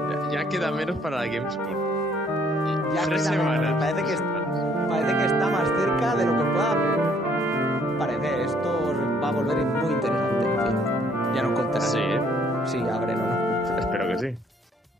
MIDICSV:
0, 0, Header, 1, 5, 480
1, 0, Start_track
1, 0, Key_signature, -2, "minor"
1, 0, Tempo, 564972
1, 985, Time_signature, 3, 2, 24, 8
1, 2407, Tempo, 552995
1, 9612, Key_signature, -1, "major"
1, 10087, Tempo, 575816
1, 12192, End_track
2, 0, Start_track
2, 0, Title_t, "Cornet"
2, 0, Program_c, 0, 56
2, 0, Note_on_c, 0, 74, 69
2, 716, Note_off_c, 0, 74, 0
2, 1218, Note_on_c, 0, 67, 77
2, 1272, Note_off_c, 0, 67, 0
2, 1341, Note_on_c, 0, 70, 73
2, 1395, Note_off_c, 0, 70, 0
2, 1454, Note_on_c, 0, 72, 83
2, 1808, Note_on_c, 0, 70, 81
2, 1821, Note_off_c, 0, 72, 0
2, 1922, Note_off_c, 0, 70, 0
2, 1927, Note_on_c, 0, 75, 87
2, 2156, Note_off_c, 0, 75, 0
2, 2161, Note_on_c, 0, 74, 71
2, 2390, Note_off_c, 0, 74, 0
2, 2395, Note_on_c, 0, 72, 83
2, 2634, Note_off_c, 0, 72, 0
2, 2642, Note_on_c, 0, 70, 80
2, 2749, Note_off_c, 0, 70, 0
2, 2872, Note_on_c, 0, 69, 75
2, 2981, Note_off_c, 0, 69, 0
2, 3114, Note_on_c, 0, 67, 82
2, 3335, Note_off_c, 0, 67, 0
2, 3340, Note_on_c, 0, 70, 87
2, 3810, Note_off_c, 0, 70, 0
2, 3817, Note_on_c, 0, 77, 78
2, 4761, Note_off_c, 0, 77, 0
2, 4777, Note_on_c, 0, 74, 82
2, 5252, Note_off_c, 0, 74, 0
2, 5262, Note_on_c, 0, 74, 90
2, 6215, Note_off_c, 0, 74, 0
2, 6234, Note_on_c, 0, 77, 69
2, 6344, Note_off_c, 0, 77, 0
2, 6473, Note_on_c, 0, 76, 69
2, 6713, Note_off_c, 0, 76, 0
2, 6718, Note_on_c, 0, 74, 63
2, 7179, Note_off_c, 0, 74, 0
2, 7210, Note_on_c, 0, 74, 67
2, 7689, Note_off_c, 0, 74, 0
2, 7700, Note_on_c, 0, 70, 70
2, 8169, Note_off_c, 0, 70, 0
2, 8179, Note_on_c, 0, 72, 82
2, 8286, Note_off_c, 0, 72, 0
2, 8407, Note_on_c, 0, 70, 86
2, 8463, Note_off_c, 0, 70, 0
2, 8527, Note_on_c, 0, 72, 83
2, 8642, Note_off_c, 0, 72, 0
2, 8647, Note_on_c, 0, 74, 77
2, 9001, Note_off_c, 0, 74, 0
2, 9006, Note_on_c, 0, 72, 90
2, 9115, Note_off_c, 0, 72, 0
2, 9121, Note_on_c, 0, 77, 83
2, 9232, Note_off_c, 0, 77, 0
2, 9363, Note_on_c, 0, 76, 79
2, 9472, Note_off_c, 0, 76, 0
2, 9597, Note_on_c, 0, 74, 80
2, 10072, Note_off_c, 0, 74, 0
2, 10084, Note_on_c, 0, 74, 80
2, 10540, Note_on_c, 0, 76, 70
2, 10552, Note_off_c, 0, 74, 0
2, 11016, Note_off_c, 0, 76, 0
2, 11021, Note_on_c, 0, 77, 80
2, 12192, Note_off_c, 0, 77, 0
2, 12192, End_track
3, 0, Start_track
3, 0, Title_t, "Trumpet"
3, 0, Program_c, 1, 56
3, 0, Note_on_c, 1, 66, 71
3, 714, Note_off_c, 1, 66, 0
3, 989, Note_on_c, 1, 62, 74
3, 1430, Note_off_c, 1, 62, 0
3, 1468, Note_on_c, 1, 67, 71
3, 1928, Note_off_c, 1, 67, 0
3, 1936, Note_on_c, 1, 67, 72
3, 2406, Note_on_c, 1, 63, 83
3, 2419, Note_off_c, 1, 67, 0
3, 3345, Note_off_c, 1, 63, 0
3, 3350, Note_on_c, 1, 62, 72
3, 3815, Note_off_c, 1, 62, 0
3, 3827, Note_on_c, 1, 62, 68
3, 4061, Note_off_c, 1, 62, 0
3, 4065, Note_on_c, 1, 62, 90
3, 4177, Note_off_c, 1, 62, 0
3, 4182, Note_on_c, 1, 65, 82
3, 4298, Note_off_c, 1, 65, 0
3, 4303, Note_on_c, 1, 67, 107
3, 4671, Note_on_c, 1, 65, 91
3, 4684, Note_off_c, 1, 67, 0
3, 4790, Note_on_c, 1, 70, 95
3, 4803, Note_off_c, 1, 65, 0
3, 5027, Note_off_c, 1, 70, 0
3, 5046, Note_on_c, 1, 69, 83
3, 5150, Note_off_c, 1, 69, 0
3, 5279, Note_on_c, 1, 67, 90
3, 5514, Note_on_c, 1, 65, 85
3, 5527, Note_off_c, 1, 67, 0
3, 5753, Note_off_c, 1, 65, 0
3, 5759, Note_on_c, 1, 64, 102
3, 5993, Note_off_c, 1, 64, 0
3, 6002, Note_on_c, 1, 62, 84
3, 6109, Note_off_c, 1, 62, 0
3, 6236, Note_on_c, 1, 65, 97
3, 6716, Note_off_c, 1, 65, 0
3, 6730, Note_on_c, 1, 62, 70
3, 8147, Note_off_c, 1, 62, 0
3, 8178, Note_on_c, 1, 64, 76
3, 8641, Note_off_c, 1, 64, 0
3, 8646, Note_on_c, 1, 67, 81
3, 9120, Note_on_c, 1, 60, 73
3, 9133, Note_off_c, 1, 67, 0
3, 9601, Note_off_c, 1, 60, 0
3, 9606, Note_on_c, 1, 62, 88
3, 9842, Note_off_c, 1, 62, 0
3, 9849, Note_on_c, 1, 58, 78
3, 9966, Note_off_c, 1, 58, 0
3, 9978, Note_on_c, 1, 62, 78
3, 10030, Note_off_c, 1, 62, 0
3, 10091, Note_on_c, 1, 64, 83
3, 10428, Note_off_c, 1, 64, 0
3, 10433, Note_on_c, 1, 62, 81
3, 10559, Note_on_c, 1, 67, 78
3, 10572, Note_off_c, 1, 62, 0
3, 10790, Note_off_c, 1, 67, 0
3, 10795, Note_on_c, 1, 65, 72
3, 11031, Note_off_c, 1, 65, 0
3, 11037, Note_on_c, 1, 69, 83
3, 12192, Note_off_c, 1, 69, 0
3, 12192, End_track
4, 0, Start_track
4, 0, Title_t, "Trombone"
4, 0, Program_c, 2, 57
4, 5, Note_on_c, 2, 54, 55
4, 115, Note_off_c, 2, 54, 0
4, 249, Note_on_c, 2, 55, 56
4, 499, Note_on_c, 2, 57, 65
4, 512, Note_off_c, 2, 55, 0
4, 734, Note_off_c, 2, 57, 0
4, 739, Note_on_c, 2, 54, 59
4, 849, Note_off_c, 2, 54, 0
4, 3817, Note_on_c, 2, 57, 82
4, 4769, Note_on_c, 2, 53, 72
4, 4782, Note_off_c, 2, 57, 0
4, 5250, Note_off_c, 2, 53, 0
4, 5255, Note_on_c, 2, 58, 87
4, 5735, Note_off_c, 2, 58, 0
4, 5743, Note_on_c, 2, 55, 76
4, 6220, Note_off_c, 2, 55, 0
4, 6226, Note_on_c, 2, 57, 75
4, 6710, Note_off_c, 2, 57, 0
4, 6726, Note_on_c, 2, 53, 72
4, 7668, Note_off_c, 2, 53, 0
4, 7695, Note_on_c, 2, 55, 62
4, 8157, Note_off_c, 2, 55, 0
4, 8162, Note_on_c, 2, 57, 80
4, 8641, Note_on_c, 2, 55, 81
4, 8654, Note_off_c, 2, 57, 0
4, 9597, Note_off_c, 2, 55, 0
4, 9603, Note_on_c, 2, 53, 86
4, 10543, Note_on_c, 2, 52, 74
4, 10556, Note_off_c, 2, 53, 0
4, 10883, Note_off_c, 2, 52, 0
4, 11025, Note_on_c, 2, 57, 68
4, 11268, Note_on_c, 2, 55, 60
4, 11280, Note_off_c, 2, 57, 0
4, 11508, Note_off_c, 2, 55, 0
4, 11513, Note_on_c, 2, 57, 67
4, 11624, Note_off_c, 2, 57, 0
4, 11757, Note_on_c, 2, 55, 65
4, 11991, Note_off_c, 2, 55, 0
4, 11996, Note_on_c, 2, 57, 63
4, 12192, Note_off_c, 2, 57, 0
4, 12192, End_track
5, 0, Start_track
5, 0, Title_t, "Tuba"
5, 0, Program_c, 3, 58
5, 0, Note_on_c, 3, 50, 70
5, 719, Note_off_c, 3, 50, 0
5, 988, Note_on_c, 3, 55, 74
5, 1902, Note_off_c, 3, 55, 0
5, 1938, Note_on_c, 3, 51, 67
5, 2399, Note_off_c, 3, 51, 0
5, 2406, Note_on_c, 3, 51, 78
5, 3335, Note_off_c, 3, 51, 0
5, 3350, Note_on_c, 3, 55, 67
5, 3582, Note_on_c, 3, 53, 71
5, 3595, Note_off_c, 3, 55, 0
5, 3814, Note_off_c, 3, 53, 0
5, 3819, Note_on_c, 3, 50, 77
5, 4057, Note_off_c, 3, 50, 0
5, 4065, Note_on_c, 3, 53, 74
5, 4301, Note_off_c, 3, 53, 0
5, 4305, Note_on_c, 3, 48, 79
5, 4539, Note_on_c, 3, 50, 77
5, 4552, Note_off_c, 3, 48, 0
5, 4782, Note_off_c, 3, 50, 0
5, 4788, Note_on_c, 3, 50, 71
5, 5021, Note_off_c, 3, 50, 0
5, 5027, Note_on_c, 3, 48, 74
5, 5262, Note_off_c, 3, 48, 0
5, 5267, Note_on_c, 3, 46, 83
5, 5503, Note_off_c, 3, 46, 0
5, 5510, Note_on_c, 3, 50, 80
5, 5740, Note_off_c, 3, 50, 0
5, 5746, Note_on_c, 3, 50, 80
5, 5986, Note_off_c, 3, 50, 0
5, 5990, Note_on_c, 3, 52, 76
5, 6101, Note_off_c, 3, 52, 0
5, 6234, Note_on_c, 3, 50, 70
5, 6345, Note_off_c, 3, 50, 0
5, 6482, Note_on_c, 3, 48, 78
5, 6719, Note_off_c, 3, 48, 0
5, 6724, Note_on_c, 3, 50, 72
5, 6954, Note_off_c, 3, 50, 0
5, 6977, Note_on_c, 3, 38, 71
5, 7088, Note_off_c, 3, 38, 0
5, 7093, Note_on_c, 3, 41, 66
5, 7212, Note_off_c, 3, 41, 0
5, 7217, Note_on_c, 3, 43, 75
5, 7575, Note_off_c, 3, 43, 0
5, 7580, Note_on_c, 3, 41, 75
5, 7704, Note_on_c, 3, 46, 69
5, 7717, Note_off_c, 3, 41, 0
5, 7931, Note_off_c, 3, 46, 0
5, 7936, Note_on_c, 3, 45, 81
5, 8174, Note_on_c, 3, 48, 77
5, 8187, Note_off_c, 3, 45, 0
5, 8411, Note_off_c, 3, 48, 0
5, 8416, Note_on_c, 3, 50, 69
5, 8647, Note_off_c, 3, 50, 0
5, 8652, Note_on_c, 3, 48, 71
5, 8888, Note_off_c, 3, 48, 0
5, 8893, Note_on_c, 3, 46, 76
5, 9001, Note_off_c, 3, 46, 0
5, 9133, Note_on_c, 3, 45, 76
5, 9362, Note_off_c, 3, 45, 0
5, 9367, Note_on_c, 3, 48, 76
5, 9604, Note_off_c, 3, 48, 0
5, 9610, Note_on_c, 3, 46, 85
5, 9844, Note_off_c, 3, 46, 0
5, 9849, Note_on_c, 3, 46, 79
5, 9957, Note_off_c, 3, 46, 0
5, 10087, Note_on_c, 3, 50, 83
5, 10558, Note_on_c, 3, 48, 73
5, 10571, Note_off_c, 3, 50, 0
5, 11033, Note_on_c, 3, 53, 75
5, 11046, Note_off_c, 3, 48, 0
5, 12192, Note_off_c, 3, 53, 0
5, 12192, End_track
0, 0, End_of_file